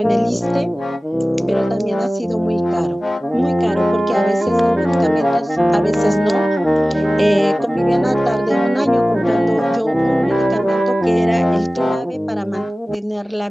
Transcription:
0.02 0.76 A#1 medium
0.02 0.29 A#3 loud
0.31 0.39 G3 medium
0.40 0.77 F3 medium
0.40 0.58 F3 medium
0.40 0.58 A#3 medium
0.40 0.58 C#4 medium
0.75 0.95 C#3 medium
0.75 0.95 F3 medium
0.75 0.95 A#3 soft
0.79 0.96 C#4 medium
1.03 1.13 D#3 medium
1.11 1.85 C2 medium
1.11 1.42 E3 medium
1.40 1.49 F3 medium
1.49 1.67 E3 medium
1.49 1.79 G3 medium
1.49 1.68 G3 medium
1.49 1.68 C4 medium
1.77 1.89 G#3 medium
1.88 2.05 E3 medium
1.88 2.21 G3 medium
1.88 2.06 G3 soft
1.88 2.06 C4 medium
2.22 2.97 F2 medium
2.22 3.04 F3 medium
2.62 2.79 F3 medium
2.62 2.79 G#3 medium
2.62 2.80 C4 medium
3.00 3.17 F3 medium
3.00 3.17 G#3 medium
3.00 3.17 C4 medium
3.21 3.30 C#3 medium
3.21 3.32 A#3 medium
3.28 3.40 D#3 medium
3.28 3.39 C4 medium
3.36 4.08 F2 medium
3.36 3.70 F3 medium
3.36 3.68 C4 medium
3.67 3.77 G3 medium
3.67 3.77 D#4 medium
3.73 3.90 F3 medium
3.73 3.91 G#3 medium
3.73 4.11 G#3 medium
3.73 3.91 C4 medium
3.73 4.11 F4 medium
4.09 4.27 F3 medium
4.09 4.27 G#3 medium
4.09 4.27 C4 medium
4.13 4.43 G3 medium
4.13 4.43 C4 medium
4.41 4.52 G#3 medium
4.41 4.49 F4 medium
4.46 5.18 F2 loud
4.46 4.75 A#3 loud
4.46 4.76 F4 medium
4.76 4.87 G3 medium
4.76 4.86 D#4 medium
4.83 5.00 F3 medium
4.83 5.06 F3 loud
4.83 5.01 A#3 soft
4.83 5.01 C#4 medium
4.83 5.04 C#4 medium
5.02 5.22 D#3 loud
5.02 5.22 C4 medium
5.20 5.39 C#3 loud
5.20 5.37 F3 medium
5.20 5.39 A#3 medium
5.20 5.38 A#3 medium
5.20 5.38 C#4 medium
5.39 5.47 C#3 medium
5.39 5.48 A#3 medium
5.47 5.55 D#3 medium
5.47 5.56 C4 medium
5.55 6.26 D#2 medium
5.55 5.85 F3 loud
5.55 5.85 A#3 medium
5.84 5.94 G3 medium
5.84 5.91 D#4 medium
5.91 6.09 D#3 medium
5.91 6.10 G3 soft
5.91 6.30 G#3 loud
5.91 6.10 A#3 medium
5.91 6.28 D#4 medium
6.28 6.45 D#3 medium
6.28 6.45 G3 medium
6.28 6.60 G3 loud
6.28 6.46 A#3 medium
6.28 6.58 D#4 loud
6.57 6.64 F3 medium
6.57 6.64 C#4 medium
6.64 7.36 D#2 loud
6.64 6.90 D#3 loud
6.64 6.91 C4 medium
6.94 7.03 G3 medium
6.94 7.02 D#4 medium
7.00 7.18 D#3 medium
7.00 7.39 G#3 medium
7.00 7.19 G#3 medium
7.00 7.19 C4 medium
7.00 7.39 D#4 medium
7.38 7.57 D#3 medium
7.38 7.56 D#3 medium
7.38 7.56 G#3 soft
7.38 7.57 C4 medium
7.57 7.61 C#3 medium
7.57 7.63 A#3 medium
7.67 7.78 D#3 medium
7.67 7.79 C4 medium
7.74 8.46 C#2 medium
7.74 8.03 F3 loud
7.74 8.05 C#4 medium
8.02 8.11 G3 medium
8.02 8.15 D#4 medium
8.09 8.29 F3 soft
8.09 8.47 G#3 medium
8.09 8.29 G#3 soft
8.09 8.30 C#4 medium
8.14 8.49 F4 medium
8.47 8.66 F3 medium
8.47 8.74 G3 medium
8.47 8.66 G#3 medium
8.47 8.75 C#4 medium
8.47 8.67 C#4 medium
8.75 8.84 G#3 medium
8.75 8.85 F4 medium
8.84 9.54 A#1 medium
8.84 9.17 A#3 loud
8.84 9.16 F4 medium
9.15 9.22 G3 medium
9.15 9.22 D#4 medium
9.20 9.38 F3 medium
9.20 9.60 F3 medium
9.20 9.38 A#3 medium
9.20 9.39 C#4 medium
9.20 9.60 C#4 medium
9.57 9.76 C#3 medium
9.57 9.74 F3 medium
9.57 9.74 A#3 medium
9.57 9.77 A#3 medium
9.57 9.75 C#4 medium
9.83 9.94 D#3 medium
9.83 9.94 C4 medium
9.93 10.63 C2 medium
9.93 10.23 E3 loud
9.93 10.25 C4 medium
10.22 10.30 F3 medium
10.22 10.33 C#4 medium
10.28 10.45 E3 medium
10.28 10.46 G3 medium
10.28 10.55 G3 loud
10.28 10.46 C4 medium
10.28 10.57 E4 medium
10.55 10.59 G#3 medium
10.55 10.62 F4 medium
10.63 10.81 E3 medium
10.63 11.03 G3 loud
10.63 10.81 G3 soft
10.63 10.82 C4 medium
10.67 11.05 E4 medium
11.01 11.74 F2 loud
11.01 11.59 F3 medium
11.01 11.96 C4 medium
11.38 11.55 F3 medium
11.38 11.56 G#3 medium
11.38 11.56 C4 medium
11.76 12.05 C3 loud
11.76 11.93 F3 medium
11.76 11.94 G#3 medium
11.76 11.94 C4 medium
12.04 12.11 F3 medium
12.12 12.62 G#2 medium
12.12 12.39 D#3 medium
12.42 12.53 G3 medium
12.50 12.68 D#3 soft
12.50 12.68 G#3 soft
12.50 12.80 G#3 medium
12.50 12.69 C4 soft
12.78 12.86 A#3 medium
12.87 12.95 D#2 medium
12.87 12.95 D#3 soft
12.87 12.95 G#3 medium
12.87 12.95 G#3 soft
12.87 12.95 C4 soft

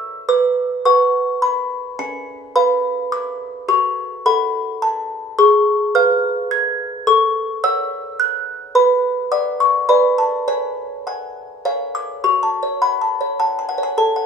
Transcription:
0.00 0.25 C#5 medium
0.00 0.25 E5 medium
0.00 0.26 E6 loud
0.29 0.84 B4 medium
0.29 0.83 D6 loud
0.85 1.95 B4 medium
0.85 1.96 F#5 medium
0.85 1.40 C#6 loud
1.42 1.97 B5 loud
1.99 2.54 C#4 medium
1.99 2.54 G#5 loud
2.56 3.65 B4 medium
2.56 3.65 F5 medium
2.56 3.10 B5 loud
3.12 3.67 D6 loud
3.68 4.24 F#4 medium
3.68 4.23 C#6 medium
4.26 5.35 A4 medium
4.26 5.35 F#5 medium
4.26 4.80 B5 loud
4.82 5.36 A5 loud
5.39 5.93 G#4 medium
5.39 5.93 C#6 loud
5.95 7.03 B4 medium
5.95 7.03 F5 medium
5.95 6.49 F6 loud
6.51 7.05 G#6 loud
7.07 7.62 A4 medium
7.07 7.61 C#6 loud
7.64 8.72 C#5 medium
7.64 8.72 F#5 medium
7.64 8.17 E6 loud
8.20 8.74 F#6 loud
8.75 9.30 B4 medium
8.75 9.30 B5 loud
9.32 9.85 D5 medium
9.32 9.86 F#5 medium
9.32 9.59 D6 loud
9.60 9.88 C#6 loud
9.89 10.46 B4 medium
9.89 10.44 D5 medium
9.89 10.44 G#5 medium
9.89 10.17 B5 loud
10.18 10.47 A5 loud
10.48 11.05 C#5 medium
10.48 11.06 G#5 medium
11.07 11.62 F#5 medium
11.07 11.62 G#5 medium
11.65 12.22 C#5 medium
11.65 12.20 F5 medium
11.65 12.21 G#5 medium
11.95 12.23 D6 loud
12.24 13.94 F#4 medium
12.24 12.80 C#6 medium
12.43 12.74 A5 medium
12.63 12.94 C#5 medium
12.82 13.13 F#5 medium
12.82 13.38 B5 loud
13.01 13.32 A5 medium
13.21 13.52 C#5 medium
13.40 13.67 F#5 medium
13.40 13.68 A5 loud
13.59 13.78 G#5 medium
13.69 13.83 F#5 medium
13.78 13.97 C#5 medium
13.83 13.98 G#5 medium
13.98 14.26 A4 medium
13.98 14.26 A5 loud
14.16 14.26 F#5 medium

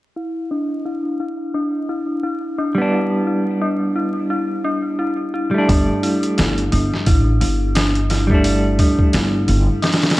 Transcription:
0.16 0.36 E4 medium
0.51 0.84 D4 medium
0.85 1.05 E4 medium
1.20 1.39 E4 medium
1.54 1.88 D4 medium
1.89 2.08 E4 medium
2.23 2.43 E4 medium
2.58 2.91 D4 medium
2.75 5.48 G3 medium
2.75 5.49 B3 medium
2.82 5.51 D4 medium
2.92 3.11 E4 medium
3.27 3.46 E4 medium
3.61 3.95 D4 medium
3.96 4.15 E4 medium
4.30 4.49 E4 medium
4.64 4.98 D4 medium
4.99 5.18 E4 medium
5.34 5.53 E4 medium
5.51 8.24 G3 medium
5.51 8.25 A3 medium
5.58 8.27 D4 medium
5.69 5.87 G1 medium
5.69 6.02 D4 medium
5.69 kick loud
5.69 open hi-hat medium
6.03 6.22 E4 medium
6.03 open hi-hat medium
6.23 closed hi-hat soft
6.38 6.69 G1 medium
6.38 6.57 E4 medium
6.38 snare loud
6.38 open hi-hat medium
6.58 closed hi-hat soft
6.72 6.90 G1 medium
6.72 7.05 D4 medium
6.72 open hi-hat medium
6.94 snare soft
7.06 7.38 A1 medium
7.06 7.26 E4 medium
7.06 kick loud
7.06 open hi-hat medium
7.41 8.76 G1 medium
7.41 7.60 E4 medium
7.41 open hi-hat medium
7.75 8.09 D4 medium
7.75 snare loud
7.75 open hi-hat medium
7.95 closed hi-hat soft
8.10 8.29 E4 medium
8.10 snare soft
8.10 open hi-hat medium
8.27 10.20 G3 medium
8.27 10.20 A3 medium
8.27 kick medium
8.34 10.20 D4 medium
8.44 8.64 E4 medium
8.44 open hi-hat medium
8.79 9.12 D4 medium
8.79 kick medium
8.79 open hi-hat medium
8.99 kick medium
9.13 9.45 G1 medium
9.13 9.33 E4 medium
9.13 snare medium
9.13 open hi-hat medium
9.48 9.66 G1 medium
9.48 9.67 E4 medium
9.48 open hi-hat medium
9.82 10.16 D4 loud
9.82 snare medium
9.82 open hi-hat medium
9.92 snare medium
9.92 open hi-hat medium
10.02 snare medium
10.02 open hi-hat medium
10.10 snare medium
10.10 open hi-hat medium

